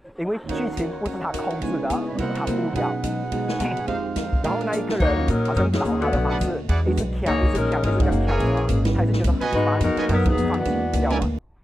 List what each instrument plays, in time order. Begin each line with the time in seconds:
0.43 upright piano D#2 D#3
0.49 steel-string acoustic guitar D#3 C#4 F#4 A#4, trumpet section D#4 A#4 C#5 F#5, upright piano F#4 F5, kick, ride
0.54 upright piano C#5
0.77 steel-string acoustic guitar D#3 C#4 F#4 A#4, kick, hi-hat pedal, ride
1.05 steel-string acoustic guitar D#3 C#4 F#4 A#4, kick, ride
1.19 upright piano D#5
1.33 steel-string acoustic guitar D#3 C#4 F#4 A#4, upright piano F5, kick, hi-hat pedal, ride
1.49 upright piano F#5, ride
1.60 upright piano C#3 G#3 D#4 E4, steel-string acoustic guitar C#3 B3 E4, trumpet section B4 C#5 G#5, kick, ride
1.64 steel-string acoustic guitar G#4, upright piano B4
1.90 steel-string acoustic guitar C#3 B3 E4 G#4, upright piano C#5, trumpet section D#6, kick, hi-hat pedal, ride
2.00 upright piano D#5, trumpet section C#6
2.08 upright piano C3 E5, trumpet section B5
2.15 steel-string acoustic guitar C3, upright piano G3 E4, trumpet section E4 A#4 C5 F#5, kick, ride
2.19 steel-string acoustic guitar F#3 A#3 E4, upright piano F#4 A#4
2.35 ride
2.46 steel-string acoustic guitar C3 F#3 A#3 E4, upright piano C5, kick, hi-hat pedal, ride
2.54 upright piano D5
2.61 upright piano E5
2.68 upright piano F#5
2.72 upright piano B2 F#3 C#4 D#4, steel-string acoustic guitar B2 F#3 G#3, trumpet section D#4 G#4 B4 F#5, kick, ride
2.77 steel-string acoustic guitar D#4, upright piano G#4
3.03 steel-string acoustic guitar B2 F#3 G#3 D#4, kick, hi-hat pedal, ride
3.31 steel-string acoustic guitar B2 F#3 G#3 D#4, upright piano G#3 D#4 F#4 G#4, kick, ride
3.48 trumpet section B4 C#5 G#5 D#6, snare
3.60 steel-string acoustic guitar B2 F#3 G#3 D#4, trumpet section C#6, kick, hi-hat pedal, ride
3.69 trumpet section B5
3.77 trumpet section G#5, ride
3.87 upright piano F2 F3 G#3 D#4 G4, steel-string acoustic guitar F2 D#3 G#3 C4, trumpet section D#4 C5 F5, kick, ride
4.15 steel-string acoustic guitar F2 D#3 G#3 C4, kick, snare, hi-hat pedal, ride
4.33 kick
4.43 upright piano A#2 F3 G#3 D4 A#4, steel-string acoustic guitar A#2 F3 G#3 D4, trumpet section D4 G#4 A#4 F5, kick, ride
4.61 ride
4.72 steel-string acoustic guitar A#2 F3 G#3 D4, hi-hat pedal
4.89 snare
4.99 upright bass D#2, steel-string acoustic guitar D#3 A#3 C#4 F#4, saxophone section A#3 D#4 F#4 C#5, kick, crash
5.16 upright piano F#3 A#3 C#4 F4
5.28 upright bass A#2, steel-string acoustic guitar D#3 A#3 C#4 F#4, saxophone section F#3 C#4 D#4 A#4, kick, hi-hat pedal, ride
5.45 ride
5.55 upright bass F#2, steel-string acoustic guitar D#3 A#3 C#4 F#4, saxophone section F#3 C#4 D#4 A#4, kick, ride
5.72 saxophone section F#3 C#4 D#4 G#4, snare, ride
5.83 upright bass D#2, steel-string acoustic guitar D#3 A#3 C#4 F#4, hi-hat pedal
6.00 saxophone section D3 A3 B3 F#4, ride
6.12 upright bass B1, steel-string acoustic guitar B2 A3 D4 F#4, kick, ride
6.29 trumpet section D4 A4 B4 F#5
6.40 upright bass D2, steel-string acoustic guitar B2 A3 D4 F#4, kick, hi-hat pedal, ride
6.68 upright bass E2, steel-string acoustic guitar E3 G#3 D4 F#4, trumpet section E4 G#4 D5 F#5, kick, ride
6.85 upright piano G#3 B3 D4 F#4
6.97 upright bass B1, steel-string acoustic guitar E3 G#3 D4 F#4, kick, hi-hat pedal, ride
7.25 upright bass C#2, steel-string acoustic guitar F#3 A#3 D#4 G#4, saxophone section A#3 D#4 G#4 C#5, kick, ride
7.43 kick
7.54 upright bass A#1, steel-string acoustic guitar F#3 A#3 D#4 G#4, saxophone section G#3 C#4 D#4 A#4, hi-hat pedal, ride
7.72 ride
7.82 upright bass G#1, steel-string acoustic guitar F#3 A#3 D#4 G#4, saxophone section G#3 C#4 D#4 A#4, kick, ride
7.99 saxophone section D#3 A#3 C#4 F#4, upright piano G#3 A#3 C#4 D#4, kick, ride
8.10 upright bass F#1, steel-string acoustic guitar F#3 A#3 D#4 G#4, hi-hat pedal
8.28 saxophone section E3 A#3 C#4 G#4, trumpet section E4 A#4 C#5 G#5
8.39 upright bass A#1, steel-string acoustic guitar A#2 E3 G#3 C#4, kick, ride
8.57 ride
8.68 upright bass G#1, steel-string acoustic guitar A#2 E3 G#3 C#4, kick, hi-hat pedal, ride
8.85 upright piano G3 B3 C#4 E4, snare, ride
8.96 upright bass A1, steel-string acoustic guitar A2 G3 B3 C#4, kick
9.13 snare
9.24 upright bass C#2, steel-string acoustic guitar A2 G3 B3 C#4, kick, hi-hat pedal, ride
9.40 trumpet section F#4 B4 D#5 G#5, muted upright bass stroke, ride
9.52 steel-string acoustic guitar G#2 F#3 B3 D#4, upright bass G#2, saxophone section G#3 D#4 F#4 B4, kick, ride
9.80 upright bass F2, steel-string acoustic guitar G#2 F#3 B3 D#4, saxophone section G#3 D#4 F#4 A#4, kick, hi-hat pedal, ride
9.96 upright piano F#3 A#3 B3 D#4, trumpet section F#4 B4 D#5 G#5, muted upright bass stroke, ride
10.08 upright bass F#2, steel-string acoustic guitar G#2 F#3 B3 D#4, kick, ride
10.13 saxophone section F#3 B3 D#4 A#4
10.26 upright piano F#3 A#3 B3 D#4, saxophone section F#3 B3 D#4 G#4, kick, ride
10.36 upright bass F2, steel-string acoustic guitar G#2 F#3 B3 D#4, hi-hat pedal
10.54 saxophone section E3 B3 D4 F#4, ride
10.65 upright bass E2, steel-string acoustic guitar E3 A#3 D4 G#4, upright piano G#3 A#3 B3 D4, kick, ride
10.93 upright bass C#2, steel-string acoustic guitar E3 A#3 D4 G#4, kick, hi-hat pedal, ride
11.10 upright piano G#3 A#3 B3 D4, trumpet section E4 A#4 D5 G#5, ride
11.21 upright bass D2, steel-string acoustic guitar E3 A#3 D4 G#4, kick, ride